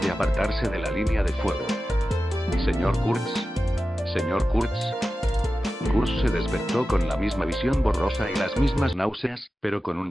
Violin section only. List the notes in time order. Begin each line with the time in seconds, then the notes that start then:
Already playing: E5
1.27 D5
2.11 C5
2.31 D5
2.73 E5
2.94 F5
3.15 G5
4.61 F5
5.65 D5
6.06 C5
6.27 D5
6.48 E5
7.94 D5
8.77 C5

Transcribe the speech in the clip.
de apartarse de la línea de fuego. Señor Kurtz. Señor Kurtz. Kurtz se despertó con la misma visión borrosa y las mismas náuseas, pero con un